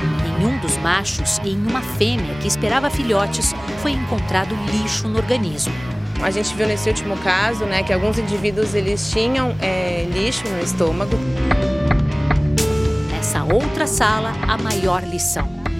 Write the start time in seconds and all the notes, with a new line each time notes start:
Already playing: D2 D3
0.19 G#1 G#2, kick, ride
0.43 F#1 F#2, ride
0.68 C#2 C#3, snare, ride
0.92 G#1 G#2, ride
1.18 G#1 G#2, kick, ride
1.42 G#1 G#2, ride
1.66 B1 B2, snare, ride
1.92 G#1 G#2, ride
2.06 snare
2.18 D2 D3, kick, ride
2.44 ride
2.67 G#1 G#2, snare, ride
2.93 D#2 D#3, kick, ride
3.19 ride
3.43 C#2 C#3, kick, ride
3.67 G#1 G#2, snare, ride
3.93 F#1 F#2, kick, ride
4.07 snare
4.18 G#1 G#2, kick, ride
4.42 F#1 F#2, ride
4.67 C#2 C#3, snare, ride
4.92 G#1 G#2, ride
5.15 G#1 G#2, kick, ride
5.31 snare
5.41 G#1 G#2, ride
5.66 B1 B2, snare, ride
5.91 G#1 G#2, ride
6.05 snare
6.15 D2 D3, kick, ride
6.41 ride
6.65 G#1 G#2, snare, ride
6.90 D#2 D#3, kick, ride
7.15 snare
7.28 snare
7.38 C#2 C#3, high tom
7.51 high tom
7.62 G#1 G#2, mid tom
7.75 mid tom
7.88 F#1 F#2, floor tom
8.01 floor tom
8.13 G#1 G#2 D#3 G#3, kick, ride
8.38 G#1 G#2 D#3, ride
8.62 G#1 G#2 D#3, snare, ride
8.88 G#2 D#3, kick, ride
9.12 G#1 G#2 D#3 G#3, kick, ride
9.37 G#1 G#2 D#3, kick, ride
9.61 G#1 G#2 D#3 G#3, snare, ride
9.86 G#1 G#2 D#3, ride
10.00 kick, snare
10.10 B1 B2 F#3 B3, kick, ride
10.36 B1 B2 F#3 B3, ride
10.61 B1 B2 F#3, snare, ride
10.87 B1 B2 F#3, kick, ride
11.11 B1 B2 F#3, kick, ride
11.36 B1 B2 F#3 B3, kick, ride
11.61 B1 B2 F#3, snare, ride
11.85 A#1 B2 F#3, ride
11.99 kick
12.10 G#1 G#2 D#3 G#3, kick, ride
12.35 G#1 G#2 D#3, ride
12.59 G#1 G#2 D#3, snare, ride
12.84 G#2 D#3, kick, ride
13.09 G#1 G#2 D#3 G#3, kick, ride
13.35 G#1 G#2 D#3, kick, ride
13.60 G#1 G#2 D#3 G#3, snare, ride
13.84 G#1 G#2 D#3, ride
13.97 kick
14.09 F#1 F#2 C#3 F#3, kick, ride
14.34 F#1 F#2 C#3 F#3, ride
14.59 F#1 F#2 C#3, snare, ride
14.83 F#1 F#2 C#3, kick, ride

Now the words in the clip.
Em um dos machos e em uma fêmea que esperava filhotes, foi encontrado lixo no organismo. A gente viu nesse último caso né, que alguns indivíduos eles tinham é, lixo no estômago. Nessa outra sala, a maior lição.